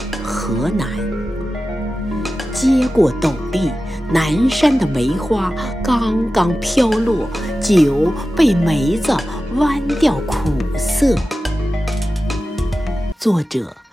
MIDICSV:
0, 0, Header, 1, 6, 480
1, 0, Start_track
1, 0, Key_signature, -4, "minor"
1, 0, Tempo, 566038
1, 1071, Time_signature, 4, 2, 24, 8
1, 11127, End_track
2, 0, Start_track
2, 0, Title_t, "Synth texture"
2, 0, Program_c, 0, 99
2, 0, Note_on_c, 0, 70, 79
2, 8761, Note_off_c, 0, 70, 0
2, 11127, End_track
3, 0, Start_track
3, 0, Title_t, "Ambient pad"
3, 0, Program_c, 1, 92
3, 0, Note_on_c, 1, 56, 78
3, 0, Note_on_c, 1, 65, 74
3, 0, Note_on_c, 1, 73, 84
3, 1038, Note_off_c, 1, 73, 0
3, 1071, Note_on_c, 1, 75, 85
3, 4877, Note_off_c, 1, 75, 0
3, 4878, Note_off_c, 1, 56, 0
3, 4878, Note_off_c, 1, 65, 0
3, 4911, Note_on_c, 1, 56, 83
3, 4911, Note_on_c, 1, 65, 73
3, 4911, Note_on_c, 1, 73, 88
3, 8717, Note_off_c, 1, 56, 0
3, 8717, Note_off_c, 1, 65, 0
3, 8717, Note_off_c, 1, 73, 0
3, 8750, Note_on_c, 1, 56, 78
3, 8750, Note_on_c, 1, 65, 76
3, 8750, Note_on_c, 1, 75, 92
3, 11127, Note_off_c, 1, 56, 0
3, 11127, Note_off_c, 1, 65, 0
3, 11127, Note_off_c, 1, 75, 0
3, 11127, End_track
4, 0, Start_track
4, 0, Title_t, "Synth bell"
4, 0, Program_c, 2, 98
4, 111, Note_on_c, 2, 63, 88
4, 177, Note_off_c, 2, 63, 0
4, 351, Note_on_c, 2, 65, 74
4, 417, Note_off_c, 2, 65, 0
4, 591, Note_on_c, 2, 65, 71
4, 631, Note_off_c, 2, 65, 0
4, 831, Note_on_c, 2, 70, 94
4, 897, Note_off_c, 2, 70, 0
4, 951, Note_on_c, 2, 68, 97
4, 1050, Note_off_c, 2, 68, 0
4, 1191, Note_on_c, 2, 65, 69
4, 1290, Note_off_c, 2, 65, 0
4, 1311, Note_on_c, 2, 75, 90
4, 1377, Note_off_c, 2, 75, 0
4, 1431, Note_on_c, 2, 77, 68
4, 1530, Note_off_c, 2, 77, 0
4, 1791, Note_on_c, 2, 63, 95
4, 1857, Note_off_c, 2, 63, 0
4, 2031, Note_on_c, 2, 65, 77
4, 2130, Note_off_c, 2, 65, 0
4, 2151, Note_on_c, 2, 75, 92
4, 2217, Note_off_c, 2, 75, 0
4, 2271, Note_on_c, 2, 77, 73
4, 2370, Note_off_c, 2, 77, 0
4, 2631, Note_on_c, 2, 63, 91
4, 2697, Note_off_c, 2, 63, 0
4, 2872, Note_on_c, 2, 65, 76
4, 2970, Note_off_c, 2, 65, 0
4, 2992, Note_on_c, 2, 75, 93
4, 3057, Note_off_c, 2, 75, 0
4, 3111, Note_on_c, 2, 77, 72
4, 3210, Note_off_c, 2, 77, 0
4, 3471, Note_on_c, 2, 63, 100
4, 3537, Note_off_c, 2, 63, 0
4, 3711, Note_on_c, 2, 65, 74
4, 3810, Note_off_c, 2, 65, 0
4, 3831, Note_on_c, 2, 75, 102
4, 3897, Note_off_c, 2, 75, 0
4, 3951, Note_on_c, 2, 77, 72
4, 4050, Note_off_c, 2, 77, 0
4, 4311, Note_on_c, 2, 63, 91
4, 4377, Note_off_c, 2, 63, 0
4, 4551, Note_on_c, 2, 65, 68
4, 4650, Note_off_c, 2, 65, 0
4, 4671, Note_on_c, 2, 75, 92
4, 4737, Note_off_c, 2, 75, 0
4, 4792, Note_on_c, 2, 77, 76
4, 4890, Note_off_c, 2, 77, 0
4, 5152, Note_on_c, 2, 63, 96
4, 5217, Note_off_c, 2, 63, 0
4, 5391, Note_on_c, 2, 65, 83
4, 5490, Note_off_c, 2, 65, 0
4, 5511, Note_on_c, 2, 73, 95
4, 5577, Note_off_c, 2, 73, 0
4, 5631, Note_on_c, 2, 75, 75
4, 5730, Note_off_c, 2, 75, 0
4, 5992, Note_on_c, 2, 63, 94
4, 6057, Note_off_c, 2, 63, 0
4, 6231, Note_on_c, 2, 65, 70
4, 6330, Note_off_c, 2, 65, 0
4, 6351, Note_on_c, 2, 73, 95
4, 6417, Note_off_c, 2, 73, 0
4, 6471, Note_on_c, 2, 75, 69
4, 6570, Note_off_c, 2, 75, 0
4, 6831, Note_on_c, 2, 63, 101
4, 6897, Note_off_c, 2, 63, 0
4, 7071, Note_on_c, 2, 65, 68
4, 7170, Note_off_c, 2, 65, 0
4, 7191, Note_on_c, 2, 73, 94
4, 7257, Note_off_c, 2, 73, 0
4, 7311, Note_on_c, 2, 75, 81
4, 7410, Note_off_c, 2, 75, 0
4, 7671, Note_on_c, 2, 63, 100
4, 7737, Note_off_c, 2, 63, 0
4, 7911, Note_on_c, 2, 65, 71
4, 8010, Note_off_c, 2, 65, 0
4, 8151, Note_on_c, 2, 63, 72
4, 8191, Note_off_c, 2, 63, 0
4, 8391, Note_on_c, 2, 70, 92
4, 8457, Note_off_c, 2, 70, 0
4, 8511, Note_on_c, 2, 63, 73
4, 8577, Note_off_c, 2, 63, 0
4, 8631, Note_on_c, 2, 68, 74
4, 8697, Note_off_c, 2, 68, 0
4, 8751, Note_on_c, 2, 63, 102
4, 8817, Note_off_c, 2, 63, 0
4, 8991, Note_on_c, 2, 65, 72
4, 9090, Note_off_c, 2, 65, 0
4, 9112, Note_on_c, 2, 75, 95
4, 9177, Note_off_c, 2, 75, 0
4, 9232, Note_on_c, 2, 77, 87
4, 9330, Note_off_c, 2, 77, 0
4, 9591, Note_on_c, 2, 63, 106
4, 9657, Note_off_c, 2, 63, 0
4, 9832, Note_on_c, 2, 65, 76
4, 9930, Note_off_c, 2, 65, 0
4, 9952, Note_on_c, 2, 75, 101
4, 10018, Note_off_c, 2, 75, 0
4, 10073, Note_on_c, 2, 77, 76
4, 10171, Note_off_c, 2, 77, 0
4, 10432, Note_on_c, 2, 63, 101
4, 10498, Note_off_c, 2, 63, 0
4, 10672, Note_on_c, 2, 65, 81
4, 10771, Note_off_c, 2, 65, 0
4, 10792, Note_on_c, 2, 75, 103
4, 10857, Note_off_c, 2, 75, 0
4, 10911, Note_on_c, 2, 77, 76
4, 11010, Note_off_c, 2, 77, 0
4, 11127, End_track
5, 0, Start_track
5, 0, Title_t, "Analog synth bass"
5, 0, Program_c, 3, 38
5, 0, Note_on_c, 3, 27, 85
5, 1047, Note_off_c, 3, 27, 0
5, 1071, Note_on_c, 3, 29, 85
5, 4887, Note_off_c, 3, 29, 0
5, 4910, Note_on_c, 3, 27, 86
5, 8727, Note_off_c, 3, 27, 0
5, 8750, Note_on_c, 3, 29, 102
5, 9537, Note_off_c, 3, 29, 0
5, 9710, Note_on_c, 3, 32, 81
5, 10497, Note_off_c, 3, 32, 0
5, 10671, Note_on_c, 3, 29, 100
5, 11127, Note_off_c, 3, 29, 0
5, 11127, End_track
6, 0, Start_track
6, 0, Title_t, "Drums"
6, 111, Note_on_c, 9, 37, 114
6, 195, Note_off_c, 9, 37, 0
6, 1911, Note_on_c, 9, 37, 72
6, 1996, Note_off_c, 9, 37, 0
6, 2032, Note_on_c, 9, 37, 114
6, 2116, Note_off_c, 9, 37, 0
6, 2392, Note_on_c, 9, 37, 53
6, 2477, Note_off_c, 9, 37, 0
6, 2751, Note_on_c, 9, 37, 69
6, 2836, Note_off_c, 9, 37, 0
6, 3831, Note_on_c, 9, 37, 74
6, 3911, Note_off_c, 9, 37, 0
6, 3911, Note_on_c, 9, 37, 56
6, 3950, Note_off_c, 9, 37, 0
6, 3950, Note_on_c, 9, 37, 107
6, 3991, Note_off_c, 9, 37, 0
6, 3991, Note_on_c, 9, 37, 46
6, 4076, Note_off_c, 9, 37, 0
6, 5751, Note_on_c, 9, 37, 77
6, 5836, Note_off_c, 9, 37, 0
6, 5870, Note_on_c, 9, 37, 106
6, 5955, Note_off_c, 9, 37, 0
6, 6231, Note_on_c, 9, 37, 58
6, 6315, Note_off_c, 9, 37, 0
6, 6590, Note_on_c, 9, 37, 77
6, 6675, Note_off_c, 9, 37, 0
6, 7671, Note_on_c, 9, 37, 76
6, 7756, Note_off_c, 9, 37, 0
6, 7791, Note_on_c, 9, 37, 101
6, 7876, Note_off_c, 9, 37, 0
6, 8391, Note_on_c, 9, 37, 37
6, 8421, Note_off_c, 9, 37, 0
6, 8421, Note_on_c, 9, 37, 29
6, 8452, Note_off_c, 9, 37, 0
6, 8452, Note_on_c, 9, 37, 24
6, 8482, Note_off_c, 9, 37, 0
6, 8482, Note_on_c, 9, 37, 20
6, 8567, Note_off_c, 9, 37, 0
6, 8752, Note_on_c, 9, 42, 85
6, 8837, Note_off_c, 9, 42, 0
6, 8871, Note_on_c, 9, 36, 83
6, 8872, Note_on_c, 9, 42, 37
6, 8956, Note_off_c, 9, 36, 0
6, 8957, Note_off_c, 9, 42, 0
6, 8991, Note_on_c, 9, 48, 92
6, 9076, Note_off_c, 9, 48, 0
6, 9232, Note_on_c, 9, 42, 81
6, 9317, Note_off_c, 9, 42, 0
6, 9471, Note_on_c, 9, 36, 87
6, 9472, Note_on_c, 9, 37, 62
6, 9472, Note_on_c, 9, 48, 92
6, 9556, Note_off_c, 9, 36, 0
6, 9557, Note_off_c, 9, 37, 0
6, 9557, Note_off_c, 9, 48, 0
6, 9592, Note_on_c, 9, 37, 84
6, 9592, Note_on_c, 9, 42, 57
6, 9676, Note_off_c, 9, 37, 0
6, 9676, Note_off_c, 9, 42, 0
6, 9711, Note_on_c, 9, 37, 119
6, 9711, Note_on_c, 9, 42, 83
6, 9796, Note_off_c, 9, 37, 0
6, 9796, Note_off_c, 9, 42, 0
6, 10071, Note_on_c, 9, 37, 61
6, 10071, Note_on_c, 9, 42, 51
6, 10111, Note_off_c, 9, 42, 0
6, 10111, Note_on_c, 9, 42, 41
6, 10151, Note_off_c, 9, 42, 0
6, 10151, Note_on_c, 9, 42, 35
6, 10156, Note_off_c, 9, 37, 0
6, 10191, Note_off_c, 9, 42, 0
6, 10191, Note_on_c, 9, 42, 81
6, 10276, Note_off_c, 9, 42, 0
6, 10311, Note_on_c, 9, 42, 42
6, 10396, Note_off_c, 9, 42, 0
6, 10431, Note_on_c, 9, 37, 82
6, 10516, Note_off_c, 9, 37, 0
6, 10671, Note_on_c, 9, 36, 92
6, 10671, Note_on_c, 9, 42, 84
6, 10756, Note_off_c, 9, 36, 0
6, 10756, Note_off_c, 9, 42, 0
6, 10791, Note_on_c, 9, 36, 90
6, 10791, Note_on_c, 9, 42, 40
6, 10876, Note_off_c, 9, 36, 0
6, 10876, Note_off_c, 9, 42, 0
6, 10911, Note_on_c, 9, 48, 87
6, 10996, Note_off_c, 9, 48, 0
6, 11127, End_track
0, 0, End_of_file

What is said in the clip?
河南。接过斗笠，南山的梅花刚刚飘落，酒被梅子弯掉苦涩。作者